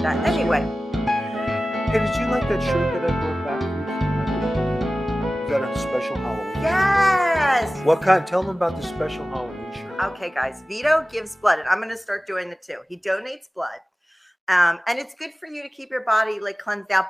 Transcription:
Already playing: F#3 A3 C#4 E4 G#4
0.00 E2
0.12 F#3 A3 C#4 E4 G#4
0.26 A1 A3 B3 C#4 E4 G#4
0.93 A1 A3 B3 C#4 E4 G#4
1.06 A2 G#5
1.33 A3 B3 C#4 E4 G#4 E5
1.47 G#2
1.73 A3 B3 C#4 E4 A4
1.87 G#1 E5
2.14 A1
2.27 A3 B3 C#4 E4 G#4
2.41 E1 C#5
2.66 F1 A3 C4 E4 F4 G4 C5
2.95 A4
3.08 F1 A3 C4 E4 F4 A4
3.21 F2
3.47 A3 C4 E4 F4 G4
3.61 F2
3.69 G#4
3.76 A4
3.87 A3 C4 E4 F4 A4
4.01 G1
4.27 A1 A3 B3 C#4 E4 G#4
4.41 A3 B3 C#4 E4 B4
4.54 G#1 F#4
4.80 A1 A3 B3 C#4 E4 G#4
5.08 A1
5.20 A3 B3 C#4 E4 G#4 B4
5.35 muted slap bass stroke
5.48 A2
5.55 C5
5.60 A3 B3 C#4 E4 G#4 C#5
5.75 A1
6.15 B1 A4
6.54 C#2 A3 B3 C#4 E4 G#4
6.66 D2 F#3 A3 C#4 E4 G#4
6.81 C#2
6.94 D2 B4
7.34 D2 F#3 A3 C#4 E4 G#4 A4
7.62 D2
7.74 D3 F#3 A3 C#4 E4 G#4 G#5
8.01 D3 A4
8.42 D2
8.68 E2 F#3 A3 C#4 E4 G#4
8.81 A1 A3 B3 C#4 E4 F#4
8.88 G#4
8.95 G#1
9.09 A1
9.35 A1
9.48 A3 B3 C#4 E4 G#4
9.62 muted slap bass stroke
9.75 A2
9.88 A3 B3 C4 E4 F#4 B4
9.95 C#4
10.02 A1
10.17 A4
10.42 B1
10.81 C#2 A3 B3 C#4 E4 G#4
10.96 D#1
11.09 E1
11.22 F1 A3 C4 E4 F4 G4
11.63 F1 A3 C4 E4 F4 A4
11.90 F2
12.02 A3 C4 E4 F4 G4
12.16 E2
12.29 F2
12.70 F1
12.83 E1 G#3 C4 D4 E4 G4
12.96 G1 G#3 C4 D4 E4 G4
13.10 E1
13.23 D#1

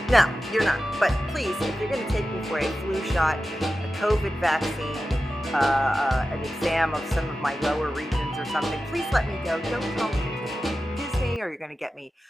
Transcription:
Already playing: G#4
0.09 B1 E2 B2 G#3 B3 D4 E4 G#4, kick, snare, closed hi-hat
0.41 E2 B2, snare, closed hi-hat
0.59 G#1 E2 C#3 B4, snare, closed hi-hat
0.79 D5
0.92 E2 B2, snare, closed hi-hat
1.09 D2 E2 B2, kick, closed hi-hat
1.28 E5
1.43 E2 B2 D5, snare, closed hi-hat
1.59 G#1 E2 B2 G4, snare, closed hi-hat
1.79 G4
1.92 E2 B2 G3 A3 C#4 E4 G4, snare, closed hi-hat
1.96 A4
2.10 A1 A2 E3, kick, closed hi-hat
2.42 A2 E3, snare, closed hi-hat
2.59 C#2 A2 F#3, snare, closed hi-hat
2.93 A2 E3 G3 A3 C#4 E4 G4, snare, closed hi-hat
3.10 E2 A2 E3, kick, snare, closed hi-hat
3.43 A2 E3, snare, closed hi-hat
3.60 F#2 A2 E3 G5, snare, closed hi-hat
3.81 E5
3.93 A2 E3, snare, closed hi-hat
4.10 E1 E2 B2, kick, closed hi-hat
4.43 E2 B2, snare, closed hi-hat
4.60 G#1 E2 C#3, snare, closed hi-hat
4.81 D5
4.93 E2 B2 G#3 B3 D4 E4 G#4 E5, snare, closed hi-hat
5.11 D2 E2 B2 E5, kick, closed hi-hat
5.30 D5
5.43 E2 B2 G#3 B3 D4 E4 B4, snare, closed hi-hat
5.47 E5
5.60 G#1 E2 B2, snare, closed hi-hat
5.93 E2 B2, snare, closed hi-hat
6.11 E1 E2 B2, kick, closed hi-hat
6.43 E2 B2, snare, closed hi-hat
6.60 G#1 E2 C#3, snare, closed hi-hat
6.93 E2 B2 G#3 B3 D4 E4 G#4, snare, closed hi-hat
7.11 B1 E2 B2, kick, snare, closed hi-hat
7.44 E2 B2, snare, closed hi-hat
7.61 C#2 E2 B2, snare, closed hi-hat
7.94 E2 B2, snare, closed hi-hat
8.12 B1 E2 B2 B5, kick, closed hi-hat
8.33 G5
8.44 E2 B2, snare, closed hi-hat
8.50 B5
8.62 G#1 E2 C#3, snare, closed hi-hat
8.66 G5
8.82 E5
8.95 E2 B2, snare, closed hi-hat
8.99 G5
9.12 D2 E2 B2, kick, closed hi-hat
9.16 E5
9.33 D5
9.45 E2 B2, snare, closed hi-hat
9.49 E5
9.63 A1 E2 B2 D5, snare
9.80 B4, snare
9.95 E2 B2 A3 B3 D#4 F#4 A4, snare
10.00 D5
10.13 B1 B2 F#3 B4, kick, snare, closed hi-hat
10.33 B4
10.46 B2 F#3, snare, closed hi-hat
10.63 D#2 B2 G#3, snare, closed hi-hat
10.96 B2 F#3, snare, closed hi-hat
11.14 F#2 B2 F#3, kick, closed hi-hat

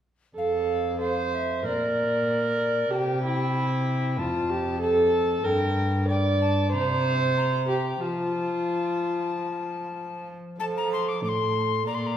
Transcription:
0.36 F2 A4 F5
1.01 C5 F5
1.34 E5
1.64 A#2 A#4 D5
2.91 C3 G4 A5
2.95 G5
3.23 E4
4.18 F2 F4 A5
4.50 G4
4.81 A4 A5
5.44 G2 A#4 G5
6.08 D5 G5
6.42 A5
6.72 C3 C5 A#5
7.38 A#5
7.69 G4
8.01 F3 F4 A5
10.59 F3 A4 A5
10.77 A#5
10.93 C6
11.09 D6
11.23 A2 A4 D6
11.29 C6
11.86 A#2 D5 A#5
11.95 C6
12.02 C6
12.07 A#5

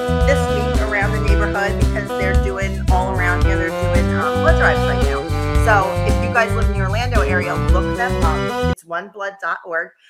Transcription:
Already playing: B3 E4 E5
0.07 E2, closed hi-hat, shaker
0.21 E2, kick, closed hi-hat, shaker
0.35 shaker
0.48 D2, open hi-hat, shaker
0.60 closed hi-hat, shaker
0.74 C3, kick, snare, closed hi-hat, shaker
0.88 shaker
1.01 B1 D3, snare, open hi-hat, shaker
1.13 closed hi-hat, shaker
1.28 C2 E3, kick, closed hi-hat, shaker
1.41 shaker
1.54 F#3, open hi-hat, shaker
1.68 C2, closed hi-hat, shaker
1.81 C3 G3, kick, snare, closed hi-hat, shaker
1.94 shaker
2.07 B3, open hi-hat, shaker
2.21 D2, closed hi-hat, shaker
2.34 kick, closed hi-hat, shaker
2.48 shaker
2.61 C2, open hi-hat, shaker
2.74 closed hi-hat, shaker
2.87 C2 B2, kick, snare, closed hi-hat, shaker
3.01 shaker
3.14 G1 D3 G4 G5, open hi-hat, shaker
3.27 closed hi-hat, shaker
3.41 E3, kick, closed hi-hat, shaker
3.55 shaker
3.67 F3, open hi-hat, shaker
3.81 G1, closed hi-hat, shaker
3.95 G2 G3, kick, snare, closed hi-hat, shaker
4.08 shaker
4.21 B3, open hi-hat, shaker
4.35 G2, closed hi-hat, shaker
4.48 B1, kick, closed hi-hat, shaker
4.62 shaker
4.75 B1, open hi-hat, shaker
4.87 closed hi-hat, shaker
5.01 C#3, kick, snare, closed hi-hat, shaker
5.16 shaker
5.22 E3
5.28 F#1 D3, open hi-hat, shaker
5.42 closed hi-hat, shaker
5.55 G1, kick, closed hi-hat, shaker
5.69 shaker
5.81 F3, open hi-hat, shaker
5.96 G1, closed hi-hat, shaker
6.09 G2, kick, snare, closed hi-hat, shaker
6.22 shaker
6.35 G3, open hi-hat, shaker
6.48 G1, closed hi-hat, shaker
6.62 kick, closed hi-hat, shaker
6.75 B1, shaker
6.88 G1, open hi-hat, shaker
7.01 G1, closed hi-hat, shaker
7.15 C#3 C#4 C#5, kick, snare, closed hi-hat, shaker
7.24 D4 D5
7.28 G2, shaker
7.33 E4 E5
7.41 D3 F4 F5, open hi-hat, shaker
7.51 G4 G5, shaker
7.56 B1, closed hi-hat
7.60 A4 A5
7.68 C2 E3 B4 B5, kick, closed hi-hat, shaker
7.82 shaker
7.94 F#3, open hi-hat, shaker
8.09 C2, closed hi-hat, shaker
8.21 C3 G3, kick, snare, closed hi-hat, shaker
8.35 shaker
8.48 B3, open hi-hat, shaker
8.61 E2, closed hi-hat, shaker

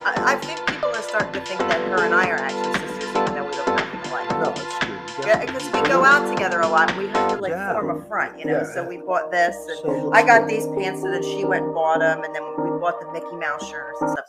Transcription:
Already playing: F4 B4
0.12 G3 A5
0.16 B3 F4 A4, kick, closed hi-hat
0.31 closed hi-hat
0.42 G1, open hi-hat
0.57 closed hi-hat
0.68 kick, clap, closed hi-hat
0.83 D5
0.94 open hi-hat
1.08 closed hi-hat
1.20 kick, closed hi-hat
1.34 F2, clap
1.46 open hi-hat
1.59 F2 G3 B3 F4 A4 B4, closed hi-hat
1.71 kick, clap, closed hi-hat
1.86 B1
1.97 G1 A4, open hi-hat
2.23 kick, closed hi-hat
2.38 closed hi-hat
2.49 open hi-hat
2.64 closed hi-hat
2.75 B1, kick, clap, closed hi-hat
2.90 B1
3.01 open hi-hat
3.15 G3 B3 F4 A4, closed hi-hat
3.27 B1, kick, closed hi-hat
3.53 open hi-hat
3.67 F2 G3 B3 F4 A4, closed hi-hat
3.78 kick, clap, closed hi-hat
3.93 B1
4.04 G1, open hi-hat
4.30 G3 B3 F4 A4, kick, closed hi-hat
4.45 closed hi-hat
4.56 G1, open hi-hat
4.71 closed hi-hat
4.82 kick, clap, closed hi-hat
5.08 open hi-hat
5.22 closed hi-hat
5.34 kick, closed hi-hat
5.48 F2, clap
5.60 open hi-hat
5.73 F2 G3 B3 F4 A4, closed hi-hat
5.85 kick, clap, closed hi-hat
6.00 B1
6.11 G1, open hi-hat
6.37 kick, closed hi-hat
6.52 closed hi-hat
6.63 kick, open hi-hat
6.77 closed hi-hat
6.89 kick, clap, closed hi-hat
7.14 F2 G3 B3 F4 A4, open hi-hat
7.29 closed hi-hat
7.41 C2 D#3, closed hi-hat, crash, sub drop
7.66 closed hi-hat
7.80 D#3 C4 D4 A#4, closed hi-hat
7.92 D5, closed hi-hat
8.15 A#5
8.33 closed hi-hat
8.44 D#3 C4 D4 A#4, closed hi-hat
8.70 closed hi-hat
8.84 closed hi-hat
8.96 closed hi-hat
9.10 D#5
9.36 closed hi-hat
9.47 C2, closed hi-hat
9.73 closed hi-hat
9.87 D#3 C4 D4 A#4 C5, closed hi-hat
9.99 closed hi-hat
10.40 closed hi-hat
10.51 closed hi-hat
10.77 G4, closed hi-hat
10.91 closed hi-hat
11.03 G4, closed hi-hat
11.43 D#3 C4 D4 A#4, closed hi-hat
11.54 C2, closed hi-hat
11.80 closed hi-hat
11.94 D#3 C4 D4 A#4, closed hi-hat
12.06 closed hi-hat
12.46 closed hi-hat
12.57 D#3 C4 D4 A#4, closed hi-hat
12.84 closed hi-hat
12.98 closed hi-hat
13.10 closed hi-hat
13.50 closed hi-hat
13.61 C2, closed hi-hat
13.87 closed hi-hat
14.01 D#3 C4 D4 A#4, closed hi-hat

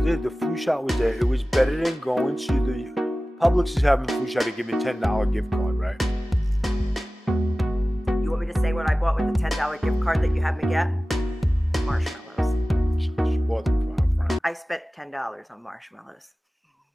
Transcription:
Already playing: A#3 D#4 F#4
0.41 A#3 D#4 F#4
0.89 A#3 D#4 F#4, kick, snare
1.22 kick
1.53 A#3 D#4 F#4, kick, snare
1.85 snare
2.17 A#3 D#4 F#4
2.49 A#3 D#4 F#4, kick
2.97 A#3 D#4 F#4
3.45 A#3 D#4 F#4, kick
3.77 kick
4.08 A#3 D#4 F#4, snare
4.40 cross-stick, snare
4.72 A#3 D#4 F#4
5.04 G#1 G#3 B3 F#4, kick
5.52 A#1 G#3 B3 F#4
6.00 G#3 B3 F#4, kick, snare
6.32 G#1, kick
6.64 G#3 B3 F#4, kick, snare
6.80 G#1
6.96 snare
7.27 D#2 G#3 B3 F#4
7.59 G#1 G#3 B3 F#4, kick
8.07 F#1 G#3 B3 F#4
8.55 G#3 B3 F#4, kick
8.88 G#1, kick
9.19 G#3 B3 F#4
9.35 G#1, kick
9.51 snare
9.83 A#1 G#3 B3 F#4
10.15 D#2 A#3 D#4 F#4, kick
10.63 F2 A#3 D#4 F#4
11.10 A#3 D#4 F#4, kick, snare
11.43 D#2, kick
11.74 A#3 D#4 F#4, kick, snare
11.90 D#2
12.06 snare
12.38 A#1 A#3 D#4 F#4
12.70 D#2 A#3 D#4 F#4, kick
13.18 C#2 A#3 D#4 F#4
13.66 A#3 D#4 F#4, kick
13.98 D#2, kick
14.30 A#3 D#4 F#4, snare

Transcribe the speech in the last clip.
The, the flu shot was there. It was better than going to the Publix is having flu shot. They're giving ten dollar gift card, right? You want me to say what I bought with the ten dollar gift card that you had me get? Marshmallows. She, bought them for her friend. I spent ten dollars on marshmallows